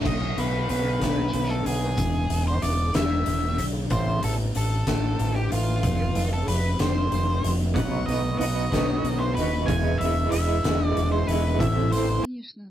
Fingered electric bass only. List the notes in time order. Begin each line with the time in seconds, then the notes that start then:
0.05 B1
0.37 B1
0.70 B1
1.02 B1
1.34 B1
1.66 B1
1.98 E1
2.30 E1
2.61 E1
2.95 E1
3.26 E1
3.59 B1
3.91 A1
4.23 A1
4.55 A1
4.87 A1
5.19 A1
5.52 A1
5.83 F1
6.15 F1
6.47 F1
6.79 F1
7.11 F1
7.44 F1
7.76 B1
8.08 B1
8.40 B1
8.72 B1
9.04 B1
9.36 D#1
9.68 E1
10.00 E1
10.31 E1
10.63 E1
10.96 E1
11.27 E1
11.60 A1
11.92 A1